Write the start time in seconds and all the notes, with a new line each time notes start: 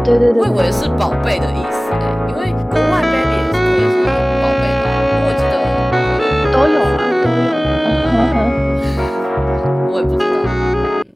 Already playing: A3 B3 C#4 D#4 F#4
0.06 B1
0.45 B2
0.58 B1 A3 B3 C#4 D#4 A4
0.85 D#2
1.11 C#2 A3 B3 C#4 D#4 G#4
1.38 C#2 D#5
1.63 A3 B3 C#4 D#4 F#4 F#5
1.91 A1 A3 B3 C#4 E4 G#4 G#5
2.45 A1
2.71 A1 A3 B3 C#4 E4 G4
2.76 D#4 G#4
2.98 B1
3.03 E4
3.24 C#2 A3 B3 C#4 E4 B4
3.51 A1 F#4
3.78 A2 A3 B3 C#4 E4 G#4
4.04 B1 A3 B3 C#4 D#4 E4
4.12 F#4
4.18 C2
4.31 B1
4.58 B1
4.84 B1 A3 B3 C#4 D#4 F#4
5.11 A1
5.38 C#2 A3 B3 C#4 D#4 F#4
5.64 B1 C#6
5.78 B1
5.91 B2 A3 B3 C#4 D4 F#4 A5
5.98 D#4
6.04 B1
6.18 A4 F#5
6.31 D2
6.44 C#2 E3 B3 C#4 D#4 G#4
6.58 E3 B3 C#4 D#4 G4
6.65 G#4
6.84 C#2
6.98 G#4
7.11 F#4
7.24 B2 E4
7.53 D#4
7.64 C#2 D#3 B3 C#4 D#4 G#4
7.71 E3
7.91 C#2
8.04 B1 E4
8.17 E3 B3 C#4 D#4 G#4
8.31 C#2 F#3 A3 C#4 E4 G#4
8.37 A#3
8.57 C#2
8.84 C#2
8.97 F#3 A#3 C#4 E4 A#4
9.24 F#3 A#3 C#4 E4 F#4
9.37 C#2
9.64 C#3
10.04 C#2
10.20 G#4
10.30 F#3 A#3 C#4 E4 G#4
10.43 B1 F#3 A3 C#4 D#4 F#4 G#4
10.74 G#4
10.83 F#3 A3 C#4 D#4 G#4